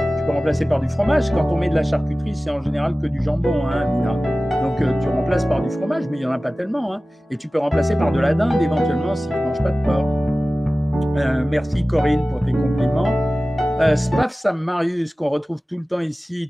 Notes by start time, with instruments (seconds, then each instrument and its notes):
Already playing: picked electric bass E1, grand piano E3 G3 B3 E4 F#4 B4 D5 E5
0.00 grand piano G4
0.52 picked electric bass E1
1.03 picked electric bass C#2, grand piano G4 E5
1.30 picked electric bass D2, grand piano F#3 A3 D4 F#4 D5
1.74 picked electric bass D2
2.66 picked electric bass D2
3.19 picked electric bass B1
3.44 grand piano D4 B4
3.71 grand piano F#4 D5
3.87 picked electric bass B1
3.98 grand piano D3 A3 C#4
4.24 grand piano G4 E5
4.51 grand piano A4 F#5
4.78 picked electric bass B1, grand piano D3 A3 C#4
4.87 grand piano G4 E5
5.04 grand piano F#4 D5
5.31 picked electric bass B1, grand piano E4 C#5
5.58 grand piano E3 A3 C#4
7.71 picked electric bass E2, grand piano G4 E5
7.99 grand piano G3 B3 E4
8.14 picked electric bass E2
8.50 picked electric bass E2, grand piano B4 G5
8.77 grand piano G3 B3 E4 B4 F#5
9.31 grand piano G4 E5
9.60 picked electric bass C#2
9.84 picked electric bass D2, grand piano F#3 A3 D4 F#4 D5
10.28 picked electric bass D2
10.66 picked electric bass D2
10.93 grand piano F#3 A3 D4
11.73 picked electric bass B1
11.98 grand piano A4 F#5
12.42 picked electric bass B1
12.52 grand piano D3 A3 C#4
12.78 picked electric bass B1, grand piano F#4 D5
13.05 grand piano A4 E5
13.58 grand piano A4 F#5
13.86 picked electric bass B1
14.12 picked electric bass C#2, grand piano E3 A3 C#4 C#5 A5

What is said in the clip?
Tu peux remplacer par du fromage. Quand on met de la charcuterie, c'est en général que du jambon, hein, Mina. Donc, euh, tu remplaces par du fromage, mais il n'y en a pas tellement. Hein. Et tu peux remplacer par de la dinde éventuellement si tu manges pas de porc. Euh, merci Corinne pour tes compliments. Spaf Sam Marius, qu'on retrouve tout le temps ici.